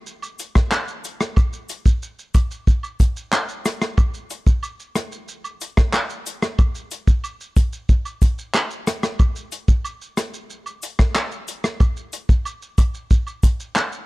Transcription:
0.06 shaker medium
0.22 high woodblock medium
0.22 shaker medium
0.39 closed hi-hat medium
0.39 cabasa medium
0.39 shaker soft
0.55 kick medium
0.55 cross-stick medium
0.55 shaker medium
0.72 cross-stick medium
0.72 clap loud
0.72 high woodblock medium
0.72 shaker medium
0.88 shaker medium
1.04 closed hi-hat medium
1.04 cabasa medium
1.04 shaker medium
1.21 cross-stick medium
1.21 shaker medium
1.36 kick loud
1.36 high woodblock medium
1.36 shaker medium
1.53 shaker medium
1.69 closed hi-hat medium
1.69 cabasa medium
1.69 shaker medium
1.86 kick loud
1.86 shaker medium
2.03 shaker medium
2.19 shaker soft
2.34 kick loud
2.34 closed hi-hat medium
2.34 cabasa medium
2.34 high woodblock medium
2.34 shaker medium
2.51 shaker medium
2.67 kick medium
2.67 shaker medium
2.83 high woodblock medium
2.83 shaker medium
3.00 kick loud
3.00 closed hi-hat medium
3.00 cabasa medium
3.00 shaker medium
3.17 shaker medium
3.32 cross-stick medium
3.32 clap medium
3.32 high woodblock medium
3.32 shaker medium
3.49 shaker medium
3.65 cross-stick loud
3.65 closed hi-hat medium
3.65 cabasa medium
3.65 shaker medium
3.81 cross-stick medium
3.81 shaker medium
3.97 kick loud
3.97 high woodblock medium
3.97 shaker medium
4.14 shaker medium
4.30 closed hi-hat medium
4.30 cabasa medium
4.30 shaker medium
4.47 kick loud
4.47 shaker medium
4.63 high woodblock medium
4.63 shaker medium
4.80 shaker medium
4.95 cross-stick medium
4.95 closed hi-hat medium
4.95 cabasa medium
4.95 shaker medium
5.12 shaker medium
5.28 shaker medium
5.44 high woodblock medium
5.44 shaker medium
5.61 closed hi-hat medium
5.61 cabasa medium
5.61 shaker medium
5.77 kick loud
5.77 cross-stick loud
5.77 shaker medium
5.93 cross-stick medium
5.93 clap medium
5.93 high woodblock medium
5.93 shaker medium
6.10 shaker medium
6.26 closed hi-hat medium
6.26 cabasa medium
6.26 shaker medium
6.42 cross-stick loud
6.42 shaker medium
6.59 kick loud
6.59 high woodblock medium
6.59 shaker medium
6.75 shaker medium
6.91 closed hi-hat medium
6.91 cabasa medium
6.91 shaker medium
7.08 kick loud
7.08 shaker medium
7.24 high woodblock medium
7.24 shaker medium
7.41 shaker soft
7.56 kick loud
7.56 closed hi-hat medium
7.56 cabasa medium
7.56 shaker medium
7.73 shaker medium
7.89 kick medium
7.89 shaker medium
8.05 high woodblock medium
8.05 shaker medium
8.22 kick loud
8.22 closed hi-hat medium
8.22 cabasa medium
8.22 shaker medium
8.38 shaker medium
8.54 cross-stick loud
8.54 clap medium
8.54 high woodblock medium
8.54 shaker medium
8.71 shaker medium
8.87 cross-stick loud
8.87 closed hi-hat medium
8.87 cabasa medium
8.87 shaker medium
9.03 cross-stick medium
9.03 shaker medium
9.19 kick loud
9.19 high woodblock medium
9.19 shaker medium
9.36 shaker medium
9.52 closed hi-hat medium
9.52 cabasa medium
9.52 shaker medium
9.68 kick loud
9.68 shaker medium
9.85 high woodblock medium
9.85 shaker medium
10.02 shaker medium
10.17 cross-stick medium
10.17 closed hi-hat medium
10.17 cabasa medium
10.17 shaker medium
10.34 shaker medium
10.50 shaker medium
10.66 high woodblock medium
10.66 shaker medium
10.82 closed hi-hat medium
10.82 cabasa medium
10.82 shaker medium
10.99 kick medium
10.99 cross-stick medium
10.99 shaker medium
11.15 cross-stick medium
11.15 clap medium
11.15 high woodblock medium
11.15 shaker medium
11.31 shaker medium
11.48 closed hi-hat medium
11.48 cabasa medium
11.48 shaker medium
11.64 cross-stick medium
11.64 shaker medium
11.80 kick loud
11.80 high woodblock medium
11.80 shaker medium
11.97 shaker medium
12.13 closed hi-hat medium
12.13 cabasa medium
12.13 shaker medium
12.29 kick loud
12.29 shaker medium
12.45 high woodblock medium
12.45 shaker medium
12.62 shaker medium
12.78 kick loud
12.78 closed hi-hat medium
12.78 cabasa medium
12.78 high woodblock medium
12.78 shaker medium
12.94 shaker medium
13.11 kick loud
13.11 shaker medium
13.27 high woodblock medium
13.27 shaker medium
13.43 kick loud
13.43 closed hi-hat medium
13.43 cabasa medium
13.43 shaker soft
13.60 shaker medium
13.76 cross-stick medium
13.76 clap medium
13.76 high woodblock medium
13.76 shaker medium
13.92 shaker medium

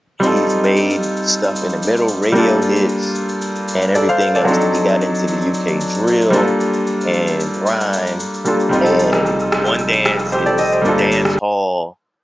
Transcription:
0.20 2.30 G3 medium
0.20 2.31 C4 medium
0.20 2.32 D#4 medium
0.20 shaker medium
0.25 2.33 F4 medium
0.25 2.33 A4 medium
0.36 shaker medium
0.50 shaker medium
0.64 shaker medium
0.76 shaker medium
0.90 shaker medium
1.03 shaker medium
1.17 shaker soft
1.29 shaker medium
1.43 shaker medium
1.56 shaker medium
1.69 shaker soft
1.83 shaker medium
1.97 shaker soft
2.08 shaker medium
2.23 shaker soft
2.32 4.42 G3 medium
2.32 4.43 A#3 medium
2.32 4.44 D4 medium
2.32 shaker medium
2.38 4.45 F4 medium
2.38 3.94 A4 medium
2.49 shaker medium
2.62 shaker medium
2.76 shaker medium
2.89 shaker medium
3.02 shaker medium
3.15 shaker medium
3.29 shaker soft
3.41 shaker medium
3.56 shaker medium
3.68 shaker medium
3.82 shaker soft
3.95 4.08 A4 medium
3.95 4.08 D5 medium
3.95 shaker medium
4.09 4.34 C5 medium
4.09 4.34 F5 medium
4.09 shaker soft
4.21 shaker medium
4.35 4.50 A4 medium
4.35 4.60 D5 medium
4.35 shaker soft
4.45 6.28 F#3 medium
4.45 6.29 C4 medium
4.45 6.30 D4 medium
4.45 shaker medium
4.50 6.31 D#4 medium
4.50 6.32 A4 medium
4.61 shaker medium
4.75 shaker medium
4.88 shaker medium
5.01 shaker medium
5.15 shaker medium
5.28 shaker medium
5.41 shaker soft
5.54 shaker medium
5.68 shaker medium
5.81 shaker medium
5.94 shaker medium
6.07 shaker medium
6.21 shaker soft
6.30 8.40 G3 medium
6.30 8.41 A#3 medium
6.30 8.42 D4 medium
6.30 shaker medium
6.36 8.43 F4 medium
6.36 8.44 A4 medium
6.47 shaker soft
6.60 shaker medium
6.74 shaker medium
6.87 shaker medium
7.01 shaker medium
7.14 shaker medium
7.27 shaker medium
7.40 shaker medium
7.54 shaker soft
7.66 shaker medium
7.81 shaker medium
7.93 shaker medium
8.07 shaker soft
8.20 shaker medium
8.34 shaker soft
8.45 8.68 G3 medium
8.45 8.72 A#3 soft
8.45 8.73 D4 soft
8.45 8.73 F4 soft
8.45 8.74 A4 medium
8.45 shaker medium
8.60 shaker soft
8.69 10.81 F1 medium
8.69 10.79 G3 medium
8.69 10.80 C4 medium
8.69 10.81 D#4 medium
8.69 shaker medium
8.75 10.82 F4 medium
8.75 8.81 G4 medium
8.83 10.34 A4 medium
8.83 shaker medium
8.99 shaker medium
9.13 cross-stick medium
9.13 shaker medium
9.26 shaker medium
9.40 shaker medium
9.52 cross-stick loud
9.52 shaker medium
9.66 shaker soft
9.79 shaker medium
9.93 shaker medium
10.05 cross-stick medium
10.05 shaker medium
10.19 shaker medium
10.32 10.46 G4 medium
10.32 10.45 C5 medium
10.32 shaker medium
10.46 10.58 A4 medium
10.46 10.58 D5 medium
10.46 shaker soft
10.58 10.72 A4 medium
10.58 10.72 D#5 medium
10.58 shaker medium
10.72 10.98 G4 medium
10.72 10.98 C5 medium
10.72 shaker soft
10.82 11.39 G1 medium
10.82 11.39 G3 medium
10.82 11.39 A#3 medium
10.82 11.39 D4 medium
10.82 shaker medium
10.87 11.39 F4 medium
10.87 11.39 A4 medium
10.98 shaker medium
11.12 shaker medium
11.25 cross-stick medium
11.25 shaker medium

